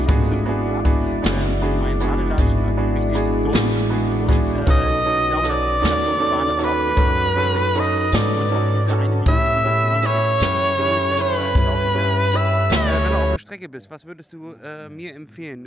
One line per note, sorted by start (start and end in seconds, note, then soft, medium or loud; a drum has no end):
0.06 1.20 G#1 medium
0.06 0.46 A3 medium
0.06 0.37 B3 medium
0.06 0.37 D4 medium
0.06 0.46 F4 medium
0.06 0.38 F#4 medium
0.06 0.38 G#4 medium
0.06 0.45 D#5 medium
0.06 kick loud
0.06 closed hi-hat medium
0.45 4.65 G#3 medium
0.45 0.75 B3 medium
0.45 0.75 D4 medium
0.45 0.75 F#4 medium
0.45 0.76 G#4 medium
0.45 4.65 D5 medium
0.49 4.65 E4 medium
0.85 1.14 B3 medium
0.85 1.14 D4 medium
0.85 1.14 F#4 medium
0.85 1.14 G#4 medium
0.85 kick medium
0.85 closed hi-hat medium
1.22 2.35 F#1 medium
1.22 1.51 B3 medium
1.22 1.52 D4 medium
1.22 1.52 F#4 medium
1.22 1.52 G#4 medium
1.22 closed hi-hat medium
1.26 snare medium
1.62 1.90 B3 medium
1.62 1.91 D4 medium
1.62 1.91 F#4 medium
1.62 1.91 G#4 medium
2.00 2.29 B3 medium
2.00 2.29 D4 medium
2.00 2.29 F#4 medium
2.00 2.30 G#4 medium
2.00 closed hi-hat medium
2.38 3.50 G#1 medium
2.38 2.67 B3 medium
2.38 2.68 D4 medium
2.38 2.68 F#4 soft
2.38 2.68 G#4 medium
2.38 kick medium
2.38 closed hi-hat medium
2.77 3.06 B3 medium
2.77 3.06 D4 medium
2.77 3.06 F#4 medium
2.77 3.06 G#4 medium
3.15 3.44 B3 medium
3.15 3.44 D4 medium
3.15 3.44 F#4 medium
3.15 3.44 G#4 medium
3.15 closed hi-hat medium
3.52 4.65 A1 medium
3.52 3.82 B3 medium
3.52 3.82 D4 soft
3.52 3.82 F#4 medium
3.52 3.82 G#4 medium
3.52 snare medium
3.52 closed hi-hat medium
3.90 4.19 B3 medium
3.90 4.20 D4 medium
3.90 4.20 F#4 soft
3.90 4.20 G#4 medium
4.28 4.58 B3 medium
4.28 4.58 D4 soft
4.28 4.58 F#4 medium
4.28 4.58 G#4 medium
4.28 kick medium
4.28 snare soft
4.28 closed hi-hat medium
4.66 5.79 B1 medium
4.66 4.96 C#4 medium
4.66 9.22 D#4 medium
4.66 4.96 D#4 medium
4.66 4.96 F#4 medium
4.66 9.22 A4 medium
4.66 4.97 A4 medium
4.66 9.22 B4 medium
4.66 kick medium
4.66 closed hi-hat medium
4.71 5.51 D#5 loud
5.05 5.34 C#4 soft
5.05 5.34 D#4 soft
5.05 5.35 F#4 soft
5.05 5.35 A4 soft
5.43 5.72 C#4 soft
5.43 5.73 D#4 soft
5.43 5.73 F#4 soft
5.43 5.73 A4 medium
5.43 closed hi-hat medium
5.49 6.66 D5 medium
5.81 6.94 D#2 medium
5.81 6.10 C#4 soft
5.81 6.11 D#4 soft
5.81 6.11 F#4 soft
5.81 6.12 A4 medium
5.81 closed hi-hat medium
5.85 snare medium
6.19 6.48 C#4 soft
6.19 6.49 D#4 soft
6.19 6.49 F#4 soft
6.19 6.49 A4 medium
6.57 6.87 C#4 soft
6.57 6.87 D#4 soft
6.57 6.87 F#4 soft
6.57 6.88 A4 medium
6.57 closed hi-hat medium
6.64 7.81 B4 medium
6.96 8.09 F#2 medium
6.96 7.26 C#4 soft
6.96 7.26 D#4 soft
6.96 7.26 F#4 soft
6.96 7.26 A4 medium
6.96 kick medium
6.96 closed hi-hat medium
7.36 7.64 C#4 soft
7.36 7.65 D#4 soft
7.36 7.65 F#4 soft
7.36 7.65 A4 medium
7.74 8.03 C#4 soft
7.74 8.03 D#4 soft
7.74 8.03 F#4 soft
7.74 8.04 A4 medium
7.74 closed hi-hat soft
7.79 8.17 D#5 medium
8.12 9.23 G#2 medium
8.12 8.41 C#4 soft
8.12 8.41 D#4 soft
8.12 8.42 F#4 soft
8.12 8.42 A4 medium
8.12 8.90 D5 medium
8.12 snare medium
8.12 closed hi-hat medium
8.51 8.79 C#4 soft
8.51 8.79 D#4 soft
8.51 8.80 F#4 soft
8.51 8.80 A4 medium
8.88 9.18 C#4 soft
8.88 9.18 D#4 soft
8.88 9.18 F#4 soft
8.88 9.18 A4 medium
8.88 closed hi-hat medium
9.25 10.38 A2 medium
9.25 13.36 C#4 medium
9.25 9.56 C#4 medium
9.25 9.56 E4 medium
9.25 13.36 G4 medium
9.25 9.56 G4 medium
9.25 13.36 A4 medium
9.25 9.56 B4 medium
9.25 10.08 E5 loud
9.25 kick loud
9.25 closed hi-hat medium
9.64 9.93 C#4 soft
9.64 9.93 E4 soft
9.64 9.94 G4 soft
9.64 9.94 B4 medium
10.02 10.32 C#4 soft
10.02 10.32 E4 soft
10.02 10.32 G4 soft
10.02 10.32 B4 medium
10.02 11.23 C#5 medium
10.02 closed hi-hat medium
10.40 11.52 F#2 medium
10.40 10.70 C#4 soft
10.40 10.70 E4 soft
10.40 10.70 G4 soft
10.40 10.71 B4 medium
10.40 snare medium
10.40 closed hi-hat medium
10.78 11.07 C#4 medium
10.78 11.08 E4 soft
10.78 11.08 G4 soft
10.78 11.08 B4 medium
11.17 11.46 C#4 soft
11.17 11.46 E4 soft
11.17 11.47 G4 soft
11.17 11.47 B4 medium
11.17 closed hi-hat medium
11.22 12.38 B4 medium
11.55 12.67 G2 medium
11.55 11.84 C#4 soft
11.55 11.85 E4 soft
11.55 11.85 G4 soft
11.55 11.85 B4 medium
11.55 kick medium
11.55 closed hi-hat medium
11.94 12.23 C#4 soft
11.94 12.23 E4 soft
11.94 12.23 G4 soft
11.94 12.23 B4 soft
12.31 12.61 C#4 soft
12.31 12.62 E4 soft
12.31 12.62 G4 soft
12.31 12.62 B4 medium
12.31 closed hi-hat medium
12.36 12.73 E5 medium
12.70 13.36 D2 medium
12.70 12.99 C#4 soft
12.70 13.00 E4 soft
12.70 13.00 G4 soft
12.70 13.00 B4 medium
12.70 snare medium
12.70 closed hi-hat medium
12.76 13.36 C#5 medium
13.10 13.36 C#4 soft
13.10 13.36 E4 soft
13.10 13.36 G4 soft
13.10 13.36 B4 medium